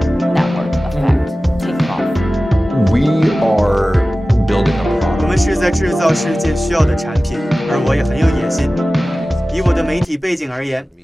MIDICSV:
0, 0, Header, 1, 7, 480
1, 0, Start_track
1, 0, Key_signature, -1, "minor"
1, 0, Tempo, 714286
1, 1691, Time_signature, 4, 2, 24, 8
1, 6754, End_track
2, 0, Start_track
2, 0, Title_t, "Ambient pad"
2, 0, Program_c, 0, 92
2, 0, Note_on_c, 0, 53, 86
2, 0, Note_on_c, 0, 72, 78
2, 0, Note_on_c, 0, 74, 80
2, 0, Note_on_c, 0, 81, 94
2, 1423, Note_off_c, 0, 74, 0
2, 1424, Note_off_c, 0, 72, 0
2, 1424, Note_off_c, 0, 81, 0
2, 1451, Note_on_c, 0, 76, 78
2, 1452, Note_on_c, 0, 69, 78
2, 1452, Note_on_c, 0, 79, 96
2, 3344, Note_off_c, 0, 53, 0
2, 3352, Note_off_c, 0, 69, 0
2, 3352, Note_off_c, 0, 76, 0
2, 3365, Note_on_c, 0, 70, 75
2, 3367, Note_on_c, 0, 74, 78
2, 3368, Note_on_c, 0, 51, 87
2, 5504, Note_off_c, 0, 79, 0
2, 5506, Note_off_c, 0, 70, 0
2, 5508, Note_off_c, 0, 51, 0
2, 5527, Note_on_c, 0, 81, 91
2, 5528, Note_on_c, 0, 53, 85
2, 5528, Note_on_c, 0, 72, 78
2, 6754, Note_off_c, 0, 53, 0
2, 6754, Note_off_c, 0, 72, 0
2, 6754, Note_off_c, 0, 74, 0
2, 6754, Note_off_c, 0, 81, 0
2, 6754, End_track
3, 0, Start_track
3, 0, Title_t, "Clean electric guitar"
3, 0, Program_c, 1, 27
3, 0, Note_on_c, 1, 60, 112
3, 0, Note_on_c, 1, 62, 102
3, 0, Note_on_c, 1, 65, 108
3, 0, Note_on_c, 1, 69, 124
3, 249, Note_off_c, 1, 60, 0
3, 249, Note_off_c, 1, 62, 0
3, 250, Note_off_c, 1, 65, 0
3, 251, Note_off_c, 1, 69, 0
3, 729, Note_on_c, 1, 60, 83
3, 730, Note_on_c, 1, 62, 74
3, 733, Note_on_c, 1, 65, 79
3, 735, Note_on_c, 1, 69, 93
3, 855, Note_off_c, 1, 60, 0
3, 855, Note_off_c, 1, 62, 0
3, 856, Note_off_c, 1, 65, 0
3, 857, Note_off_c, 1, 69, 0
3, 1091, Note_on_c, 1, 60, 85
3, 1093, Note_on_c, 1, 62, 77
3, 1094, Note_on_c, 1, 65, 77
3, 1098, Note_on_c, 1, 69, 92
3, 1209, Note_off_c, 1, 60, 0
3, 1209, Note_off_c, 1, 62, 0
3, 1210, Note_off_c, 1, 65, 0
3, 1211, Note_off_c, 1, 69, 0
3, 1331, Note_on_c, 1, 60, 88
3, 1334, Note_on_c, 1, 62, 80
3, 1335, Note_on_c, 1, 69, 96
3, 1338, Note_on_c, 1, 65, 79
3, 1442, Note_off_c, 1, 65, 0
3, 1444, Note_off_c, 1, 69, 0
3, 1445, Note_off_c, 1, 62, 0
3, 1448, Note_on_c, 1, 65, 84
3, 1449, Note_off_c, 1, 60, 0
3, 1450, Note_on_c, 1, 67, 89
3, 1451, Note_on_c, 1, 64, 95
3, 1452, Note_on_c, 1, 69, 98
3, 2219, Note_off_c, 1, 64, 0
3, 2220, Note_off_c, 1, 65, 0
3, 2220, Note_off_c, 1, 67, 0
3, 2221, Note_off_c, 1, 69, 0
3, 2649, Note_on_c, 1, 64, 85
3, 2649, Note_on_c, 1, 65, 77
3, 2650, Note_on_c, 1, 67, 76
3, 2654, Note_on_c, 1, 69, 93
3, 2775, Note_off_c, 1, 64, 0
3, 2775, Note_off_c, 1, 65, 0
3, 2776, Note_off_c, 1, 67, 0
3, 2777, Note_off_c, 1, 69, 0
3, 3013, Note_on_c, 1, 65, 81
3, 3016, Note_on_c, 1, 67, 79
3, 3017, Note_on_c, 1, 69, 93
3, 3019, Note_on_c, 1, 64, 90
3, 3130, Note_off_c, 1, 64, 0
3, 3131, Note_off_c, 1, 65, 0
3, 3131, Note_off_c, 1, 67, 0
3, 3132, Note_off_c, 1, 69, 0
3, 3257, Note_on_c, 1, 65, 83
3, 3258, Note_on_c, 1, 64, 89
3, 3259, Note_on_c, 1, 67, 80
3, 3260, Note_on_c, 1, 71, 94
3, 3366, Note_off_c, 1, 67, 0
3, 3367, Note_off_c, 1, 65, 0
3, 3370, Note_on_c, 1, 62, 92
3, 3371, Note_off_c, 1, 64, 0
3, 3372, Note_off_c, 1, 71, 0
3, 3374, Note_on_c, 1, 63, 89
3, 3374, Note_on_c, 1, 70, 105
3, 3375, Note_on_c, 1, 67, 86
3, 4141, Note_off_c, 1, 62, 0
3, 4141, Note_off_c, 1, 63, 0
3, 4142, Note_off_c, 1, 67, 0
3, 4143, Note_off_c, 1, 70, 0
3, 4567, Note_on_c, 1, 62, 86
3, 4571, Note_on_c, 1, 63, 74
3, 4572, Note_on_c, 1, 67, 79
3, 4572, Note_on_c, 1, 70, 94
3, 4695, Note_off_c, 1, 62, 0
3, 4695, Note_off_c, 1, 67, 0
3, 4696, Note_off_c, 1, 63, 0
3, 4696, Note_off_c, 1, 70, 0
3, 4933, Note_on_c, 1, 62, 86
3, 4937, Note_on_c, 1, 63, 75
3, 4938, Note_on_c, 1, 70, 90
3, 4941, Note_on_c, 1, 67, 78
3, 5050, Note_off_c, 1, 62, 0
3, 5051, Note_off_c, 1, 63, 0
3, 5051, Note_off_c, 1, 67, 0
3, 5052, Note_off_c, 1, 70, 0
3, 5169, Note_on_c, 1, 62, 84
3, 5171, Note_on_c, 1, 63, 81
3, 5175, Note_on_c, 1, 70, 95
3, 5176, Note_on_c, 1, 67, 83
3, 5288, Note_off_c, 1, 62, 0
3, 5289, Note_off_c, 1, 63, 0
3, 5290, Note_off_c, 1, 67, 0
3, 5290, Note_off_c, 1, 70, 0
3, 5526, Note_on_c, 1, 60, 118
3, 5532, Note_on_c, 1, 62, 107
3, 5532, Note_on_c, 1, 69, 126
3, 5534, Note_on_c, 1, 65, 107
3, 6010, Note_off_c, 1, 60, 0
3, 6011, Note_off_c, 1, 62, 0
3, 6011, Note_off_c, 1, 65, 0
3, 6012, Note_off_c, 1, 69, 0
3, 6488, Note_on_c, 1, 60, 82
3, 6490, Note_on_c, 1, 62, 74
3, 6490, Note_on_c, 1, 65, 77
3, 6493, Note_on_c, 1, 69, 93
3, 6615, Note_off_c, 1, 60, 0
3, 6615, Note_off_c, 1, 62, 0
3, 6616, Note_off_c, 1, 65, 0
3, 6616, Note_off_c, 1, 69, 0
3, 6754, End_track
4, 0, Start_track
4, 0, Title_t, "FM electric piano"
4, 0, Program_c, 2, 5
4, 0, Note_on_c, 2, 53, 82
4, 0, Note_on_c, 2, 57, 79
4, 0, Note_on_c, 2, 60, 74
4, 0, Note_on_c, 2, 76, 94
4, 104, Note_off_c, 2, 53, 0
4, 106, Note_off_c, 2, 57, 0
4, 108, Note_off_c, 2, 60, 0
4, 110, Note_off_c, 2, 76, 0
4, 128, Note_on_c, 2, 53, 103
4, 134, Note_on_c, 2, 57, 88
4, 141, Note_on_c, 2, 60, 90
4, 147, Note_on_c, 2, 76, 108
4, 1302, Note_off_c, 2, 53, 0
4, 1305, Note_off_c, 2, 57, 0
4, 1309, Note_off_c, 2, 60, 0
4, 1312, Note_off_c, 2, 76, 0
4, 1329, Note_on_c, 2, 55, 100
4, 1332, Note_on_c, 2, 57, 87
4, 1336, Note_on_c, 2, 60, 87
4, 1341, Note_on_c, 2, 76, 107
4, 1660, Note_off_c, 2, 55, 0
4, 1661, Note_off_c, 2, 57, 0
4, 1663, Note_off_c, 2, 60, 0
4, 1666, Note_off_c, 2, 76, 0
4, 1686, Note_on_c, 2, 55, 83
4, 1690, Note_on_c, 2, 57, 77
4, 1692, Note_on_c, 2, 60, 75
4, 1696, Note_on_c, 2, 64, 91
4, 1758, Note_off_c, 2, 55, 0
4, 1760, Note_off_c, 2, 57, 0
4, 1761, Note_off_c, 2, 60, 0
4, 1763, Note_off_c, 2, 64, 0
4, 1810, Note_on_c, 2, 55, 85
4, 1812, Note_on_c, 2, 57, 79
4, 1817, Note_on_c, 2, 60, 78
4, 1819, Note_on_c, 2, 76, 97
4, 2023, Note_off_c, 2, 55, 0
4, 2024, Note_off_c, 2, 57, 0
4, 2026, Note_off_c, 2, 60, 0
4, 2027, Note_off_c, 2, 76, 0
4, 2043, Note_on_c, 2, 55, 103
4, 2049, Note_on_c, 2, 57, 96
4, 2056, Note_on_c, 2, 60, 92
4, 2064, Note_on_c, 2, 76, 114
4, 3219, Note_off_c, 2, 55, 0
4, 3222, Note_off_c, 2, 57, 0
4, 3226, Note_off_c, 2, 60, 0
4, 3230, Note_off_c, 2, 76, 0
4, 3252, Note_on_c, 2, 55, 97
4, 3254, Note_on_c, 2, 58, 88
4, 3257, Note_on_c, 2, 74, 87
4, 3262, Note_on_c, 2, 65, 106
4, 3581, Note_off_c, 2, 55, 0
4, 3582, Note_off_c, 2, 58, 0
4, 3584, Note_off_c, 2, 74, 0
4, 3586, Note_off_c, 2, 65, 0
4, 3607, Note_on_c, 2, 55, 84
4, 3611, Note_on_c, 2, 58, 75
4, 3613, Note_on_c, 2, 62, 76
4, 3615, Note_on_c, 2, 65, 90
4, 3679, Note_off_c, 2, 55, 0
4, 3680, Note_off_c, 2, 58, 0
4, 3681, Note_off_c, 2, 62, 0
4, 3682, Note_off_c, 2, 65, 0
4, 3731, Note_on_c, 2, 55, 84
4, 3736, Note_on_c, 2, 58, 75
4, 3738, Note_on_c, 2, 74, 75
4, 3740, Note_on_c, 2, 65, 92
4, 3944, Note_off_c, 2, 55, 0
4, 3946, Note_off_c, 2, 58, 0
4, 3947, Note_off_c, 2, 74, 0
4, 3948, Note_off_c, 2, 65, 0
4, 3967, Note_on_c, 2, 55, 98
4, 3973, Note_on_c, 2, 58, 92
4, 3980, Note_on_c, 2, 74, 94
4, 3985, Note_on_c, 2, 65, 113
4, 5142, Note_off_c, 2, 55, 0
4, 5145, Note_off_c, 2, 58, 0
4, 5148, Note_off_c, 2, 74, 0
4, 5150, Note_off_c, 2, 65, 0
4, 5170, Note_on_c, 2, 55, 96
4, 5174, Note_on_c, 2, 58, 88
4, 5175, Note_on_c, 2, 74, 88
4, 5181, Note_on_c, 2, 65, 106
4, 5500, Note_off_c, 2, 55, 0
4, 5502, Note_off_c, 2, 58, 0
4, 5503, Note_off_c, 2, 74, 0
4, 5506, Note_off_c, 2, 65, 0
4, 5523, Note_on_c, 2, 53, 82
4, 5526, Note_on_c, 2, 57, 77
4, 5529, Note_on_c, 2, 60, 74
4, 5532, Note_on_c, 2, 64, 93
4, 5597, Note_off_c, 2, 53, 0
4, 5598, Note_off_c, 2, 57, 0
4, 5600, Note_off_c, 2, 60, 0
4, 5601, Note_off_c, 2, 64, 0
4, 5648, Note_on_c, 2, 53, 80
4, 5653, Note_on_c, 2, 57, 79
4, 5656, Note_on_c, 2, 60, 77
4, 5658, Note_on_c, 2, 76, 94
4, 5862, Note_off_c, 2, 53, 0
4, 5865, Note_off_c, 2, 57, 0
4, 5866, Note_off_c, 2, 60, 0
4, 5867, Note_off_c, 2, 76, 0
4, 5883, Note_on_c, 2, 53, 101
4, 5889, Note_on_c, 2, 57, 93
4, 5898, Note_on_c, 2, 60, 90
4, 5904, Note_on_c, 2, 76, 107
4, 6754, Note_off_c, 2, 53, 0
4, 6754, Note_off_c, 2, 57, 0
4, 6754, Note_off_c, 2, 60, 0
4, 6754, Note_off_c, 2, 76, 0
4, 6754, End_track
5, 0, Start_track
5, 0, Title_t, "FM bass"
5, 0, Program_c, 3, 39
5, 5, Note_on_c, 3, 26, 99
5, 108, Note_off_c, 3, 26, 0
5, 488, Note_on_c, 3, 26, 84
5, 683, Note_off_c, 3, 26, 0
5, 729, Note_on_c, 3, 38, 85
5, 830, Note_off_c, 3, 38, 0
5, 969, Note_on_c, 3, 26, 90
5, 1070, Note_off_c, 3, 26, 0
5, 1450, Note_on_c, 3, 29, 88
5, 1644, Note_off_c, 3, 29, 0
5, 1690, Note_on_c, 3, 29, 104
5, 1790, Note_off_c, 3, 29, 0
5, 1926, Note_on_c, 3, 29, 98
5, 2028, Note_off_c, 3, 29, 0
5, 2407, Note_on_c, 3, 29, 84
5, 2852, Note_off_c, 3, 29, 0
5, 2886, Note_on_c, 3, 33, 100
5, 3331, Note_off_c, 3, 33, 0
5, 3369, Note_on_c, 3, 27, 87
5, 3470, Note_off_c, 3, 27, 0
5, 3493, Note_on_c, 3, 27, 88
5, 3812, Note_off_c, 3, 27, 0
5, 3849, Note_on_c, 3, 27, 98
5, 3950, Note_off_c, 3, 27, 0
5, 4329, Note_on_c, 3, 27, 84
5, 4524, Note_off_c, 3, 27, 0
5, 4567, Note_on_c, 3, 39, 86
5, 4669, Note_off_c, 3, 39, 0
5, 4806, Note_on_c, 3, 27, 88
5, 4908, Note_off_c, 3, 27, 0
5, 5290, Note_on_c, 3, 34, 89
5, 5484, Note_off_c, 3, 34, 0
5, 5526, Note_on_c, 3, 26, 100
5, 5628, Note_off_c, 3, 26, 0
5, 5768, Note_on_c, 3, 26, 97
5, 5869, Note_off_c, 3, 26, 0
5, 6249, Note_on_c, 3, 26, 86
5, 6693, Note_off_c, 3, 26, 0
5, 6727, Note_on_c, 3, 31, 98
5, 6754, Note_off_c, 3, 31, 0
5, 6754, End_track
6, 0, Start_track
6, 0, Title_t, "Muted clean electric guitar strokes"
6, 969, Note_on_c, 9, 29, 32
6, 1037, Note_off_c, 9, 29, 0
6, 2890, Note_on_c, 9, 29, 34
6, 2957, Note_off_c, 9, 29, 0
6, 4808, Note_on_c, 9, 29, 32
6, 4875, Note_off_c, 9, 29, 0
6, 5415, Note_on_c, 9, 29, 33
6, 5482, Note_off_c, 9, 29, 0
6, 6730, Note_on_c, 9, 29, 33
6, 6754, Note_off_c, 9, 29, 0
6, 6754, End_track
7, 0, Start_track
7, 0, Title_t, "Drums"
7, 10, Note_on_c, 9, 42, 98
7, 10, Note_on_c, 9, 69, 67
7, 77, Note_off_c, 9, 42, 0
7, 77, Note_off_c, 9, 69, 0
7, 134, Note_on_c, 9, 42, 60
7, 134, Note_on_c, 9, 69, 39
7, 201, Note_off_c, 9, 42, 0
7, 201, Note_off_c, 9, 69, 0
7, 250, Note_on_c, 9, 38, 121
7, 250, Note_on_c, 9, 42, 58
7, 250, Note_on_c, 9, 69, 29
7, 317, Note_off_c, 9, 38, 0
7, 317, Note_off_c, 9, 42, 0
7, 317, Note_off_c, 9, 69, 0
7, 376, Note_on_c, 9, 42, 29
7, 443, Note_off_c, 9, 42, 0
7, 491, Note_on_c, 9, 38, 39
7, 491, Note_on_c, 9, 42, 102
7, 491, Note_on_c, 9, 69, 72
7, 558, Note_off_c, 9, 38, 0
7, 558, Note_off_c, 9, 42, 0
7, 558, Note_off_c, 9, 69, 0
7, 615, Note_on_c, 9, 42, 56
7, 615, Note_on_c, 9, 69, 38
7, 682, Note_off_c, 9, 42, 0
7, 682, Note_off_c, 9, 69, 0
7, 729, Note_on_c, 9, 36, 127
7, 731, Note_on_c, 9, 42, 54
7, 731, Note_on_c, 9, 69, 28
7, 797, Note_off_c, 9, 36, 0
7, 798, Note_off_c, 9, 42, 0
7, 798, Note_off_c, 9, 69, 0
7, 855, Note_on_c, 9, 42, 27
7, 922, Note_off_c, 9, 42, 0
7, 970, Note_on_c, 9, 36, 63
7, 971, Note_on_c, 9, 42, 98
7, 971, Note_on_c, 9, 69, 62
7, 1037, Note_off_c, 9, 36, 0
7, 1038, Note_off_c, 9, 42, 0
7, 1038, Note_off_c, 9, 69, 0
7, 1095, Note_on_c, 9, 42, 56
7, 1095, Note_on_c, 9, 69, 38
7, 1162, Note_off_c, 9, 42, 0
7, 1162, Note_off_c, 9, 69, 0
7, 1209, Note_on_c, 9, 38, 127
7, 1209, Note_on_c, 9, 42, 58
7, 1209, Note_on_c, 9, 69, 29
7, 1276, Note_off_c, 9, 38, 0
7, 1276, Note_off_c, 9, 42, 0
7, 1276, Note_off_c, 9, 69, 0
7, 1334, Note_on_c, 9, 42, 28
7, 1401, Note_off_c, 9, 42, 0
7, 1448, Note_on_c, 9, 42, 94
7, 1448, Note_on_c, 9, 69, 66
7, 1515, Note_off_c, 9, 42, 0
7, 1515, Note_off_c, 9, 69, 0
7, 1573, Note_on_c, 9, 42, 55
7, 1573, Note_on_c, 9, 69, 37
7, 1640, Note_off_c, 9, 42, 0
7, 1640, Note_off_c, 9, 69, 0
7, 1689, Note_on_c, 9, 42, 53
7, 1689, Note_on_c, 9, 69, 28
7, 1690, Note_on_c, 9, 36, 127
7, 1756, Note_off_c, 9, 42, 0
7, 1756, Note_off_c, 9, 69, 0
7, 1757, Note_off_c, 9, 36, 0
7, 1815, Note_on_c, 9, 42, 27
7, 1882, Note_off_c, 9, 42, 0
7, 1928, Note_on_c, 9, 42, 101
7, 1928, Note_on_c, 9, 69, 66
7, 1995, Note_off_c, 9, 42, 0
7, 1995, Note_off_c, 9, 69, 0
7, 2054, Note_on_c, 9, 42, 57
7, 2054, Note_on_c, 9, 69, 37
7, 2121, Note_off_c, 9, 42, 0
7, 2121, Note_off_c, 9, 69, 0
7, 2167, Note_on_c, 9, 38, 126
7, 2167, Note_on_c, 9, 42, 54
7, 2167, Note_on_c, 9, 69, 28
7, 2235, Note_off_c, 9, 38, 0
7, 2235, Note_off_c, 9, 42, 0
7, 2235, Note_off_c, 9, 69, 0
7, 2295, Note_on_c, 9, 42, 27
7, 2362, Note_off_c, 9, 42, 0
7, 2409, Note_on_c, 9, 42, 100
7, 2409, Note_on_c, 9, 69, 67
7, 2476, Note_off_c, 9, 42, 0
7, 2476, Note_off_c, 9, 69, 0
7, 2535, Note_on_c, 9, 42, 54
7, 2535, Note_on_c, 9, 69, 36
7, 2602, Note_off_c, 9, 42, 0
7, 2602, Note_off_c, 9, 69, 0
7, 2650, Note_on_c, 9, 36, 127
7, 2652, Note_on_c, 9, 42, 57
7, 2652, Note_on_c, 9, 69, 26
7, 2717, Note_off_c, 9, 36, 0
7, 2719, Note_off_c, 9, 42, 0
7, 2719, Note_off_c, 9, 69, 0
7, 2777, Note_on_c, 9, 42, 27
7, 2844, Note_off_c, 9, 42, 0
7, 2888, Note_on_c, 9, 36, 110
7, 2893, Note_on_c, 9, 42, 91
7, 2893, Note_on_c, 9, 69, 62
7, 2956, Note_off_c, 9, 36, 0
7, 2960, Note_off_c, 9, 42, 0
7, 2960, Note_off_c, 9, 69, 0
7, 3018, Note_on_c, 9, 42, 54
7, 3018, Note_on_c, 9, 69, 36
7, 3085, Note_off_c, 9, 42, 0
7, 3085, Note_off_c, 9, 69, 0
7, 3133, Note_on_c, 9, 38, 126
7, 3133, Note_on_c, 9, 42, 57
7, 3133, Note_on_c, 9, 69, 28
7, 3200, Note_off_c, 9, 38, 0
7, 3200, Note_off_c, 9, 42, 0
7, 3200, Note_off_c, 9, 69, 0
7, 3258, Note_on_c, 9, 42, 27
7, 3325, Note_off_c, 9, 42, 0
7, 3371, Note_on_c, 9, 42, 95
7, 3371, Note_on_c, 9, 69, 65
7, 3439, Note_off_c, 9, 42, 0
7, 3439, Note_off_c, 9, 69, 0
7, 3494, Note_on_c, 9, 42, 55
7, 3494, Note_on_c, 9, 69, 38
7, 3562, Note_off_c, 9, 42, 0
7, 3562, Note_off_c, 9, 69, 0
7, 3608, Note_on_c, 9, 36, 127
7, 3612, Note_on_c, 9, 42, 53
7, 3612, Note_on_c, 9, 69, 27
7, 3675, Note_off_c, 9, 36, 0
7, 3679, Note_off_c, 9, 42, 0
7, 3679, Note_off_c, 9, 69, 0
7, 3737, Note_on_c, 9, 42, 25
7, 3804, Note_off_c, 9, 42, 0
7, 3852, Note_on_c, 9, 42, 93
7, 3852, Note_on_c, 9, 69, 63
7, 3920, Note_off_c, 9, 42, 0
7, 3920, Note_off_c, 9, 69, 0
7, 3977, Note_on_c, 9, 42, 54
7, 3977, Note_on_c, 9, 69, 38
7, 4045, Note_off_c, 9, 42, 0
7, 4045, Note_off_c, 9, 69, 0
7, 4094, Note_on_c, 9, 38, 125
7, 4094, Note_on_c, 9, 42, 52
7, 4094, Note_on_c, 9, 69, 26
7, 4161, Note_off_c, 9, 38, 0
7, 4161, Note_off_c, 9, 42, 0
7, 4161, Note_off_c, 9, 69, 0
7, 4216, Note_on_c, 9, 42, 26
7, 4284, Note_off_c, 9, 42, 0
7, 4331, Note_on_c, 9, 38, 38
7, 4331, Note_on_c, 9, 42, 97
7, 4331, Note_on_c, 9, 69, 64
7, 4398, Note_off_c, 9, 38, 0
7, 4398, Note_off_c, 9, 42, 0
7, 4398, Note_off_c, 9, 69, 0
7, 4455, Note_on_c, 9, 42, 54
7, 4455, Note_on_c, 9, 69, 35
7, 4523, Note_off_c, 9, 42, 0
7, 4523, Note_off_c, 9, 69, 0
7, 4567, Note_on_c, 9, 36, 122
7, 4569, Note_on_c, 9, 42, 53
7, 4569, Note_on_c, 9, 69, 26
7, 4634, Note_off_c, 9, 36, 0
7, 4636, Note_off_c, 9, 42, 0
7, 4636, Note_off_c, 9, 69, 0
7, 4695, Note_on_c, 9, 42, 26
7, 4762, Note_off_c, 9, 42, 0
7, 4807, Note_on_c, 9, 36, 66
7, 4808, Note_on_c, 9, 42, 89
7, 4808, Note_on_c, 9, 69, 59
7, 4874, Note_off_c, 9, 36, 0
7, 4875, Note_off_c, 9, 42, 0
7, 4875, Note_off_c, 9, 69, 0
7, 4935, Note_on_c, 9, 42, 53
7, 4935, Note_on_c, 9, 69, 36
7, 5002, Note_off_c, 9, 42, 0
7, 5002, Note_off_c, 9, 69, 0
7, 5050, Note_on_c, 9, 38, 127
7, 5050, Note_on_c, 9, 42, 52
7, 5050, Note_on_c, 9, 69, 27
7, 5117, Note_off_c, 9, 38, 0
7, 5117, Note_off_c, 9, 42, 0
7, 5117, Note_off_c, 9, 69, 0
7, 5175, Note_on_c, 9, 42, 26
7, 5243, Note_off_c, 9, 42, 0
7, 5289, Note_on_c, 9, 42, 89
7, 5289, Note_on_c, 9, 69, 63
7, 5356, Note_off_c, 9, 42, 0
7, 5356, Note_off_c, 9, 69, 0
7, 5415, Note_on_c, 9, 42, 51
7, 5415, Note_on_c, 9, 69, 35
7, 5482, Note_off_c, 9, 42, 0
7, 5482, Note_off_c, 9, 69, 0
7, 5527, Note_on_c, 9, 36, 125
7, 5529, Note_on_c, 9, 42, 52
7, 5529, Note_on_c, 9, 69, 27
7, 5594, Note_off_c, 9, 36, 0
7, 5596, Note_off_c, 9, 42, 0
7, 5596, Note_off_c, 9, 69, 0
7, 5653, Note_on_c, 9, 42, 24
7, 5720, Note_off_c, 9, 42, 0
7, 5769, Note_on_c, 9, 42, 90
7, 5769, Note_on_c, 9, 69, 63
7, 5836, Note_off_c, 9, 42, 0
7, 5836, Note_off_c, 9, 69, 0
7, 5894, Note_on_c, 9, 42, 54
7, 5894, Note_on_c, 9, 69, 35
7, 5961, Note_off_c, 9, 42, 0
7, 5961, Note_off_c, 9, 69, 0
7, 6010, Note_on_c, 9, 38, 122
7, 6010, Note_on_c, 9, 42, 51
7, 6010, Note_on_c, 9, 69, 27
7, 6077, Note_off_c, 9, 38, 0
7, 6077, Note_off_c, 9, 42, 0
7, 6077, Note_off_c, 9, 69, 0
7, 6138, Note_on_c, 9, 42, 26
7, 6205, Note_off_c, 9, 42, 0
7, 6253, Note_on_c, 9, 42, 94
7, 6253, Note_on_c, 9, 69, 64
7, 6320, Note_off_c, 9, 42, 0
7, 6320, Note_off_c, 9, 69, 0
7, 6377, Note_on_c, 9, 42, 52
7, 6377, Note_on_c, 9, 69, 37
7, 6444, Note_off_c, 9, 42, 0
7, 6444, Note_off_c, 9, 69, 0
7, 6488, Note_on_c, 9, 36, 120
7, 6493, Note_on_c, 9, 42, 51
7, 6493, Note_on_c, 9, 69, 27
7, 6555, Note_off_c, 9, 36, 0
7, 6560, Note_off_c, 9, 42, 0
7, 6560, Note_off_c, 9, 69, 0
7, 6621, Note_on_c, 9, 42, 24
7, 6688, Note_off_c, 9, 42, 0
7, 6728, Note_on_c, 9, 36, 105
7, 6754, Note_off_c, 9, 36, 0
7, 6754, End_track
0, 0, End_of_file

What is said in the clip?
network effect mm. taking off? We are building a product. 我们是在制造世界需要的产品，而我也很有野心。以我的媒体背景而言，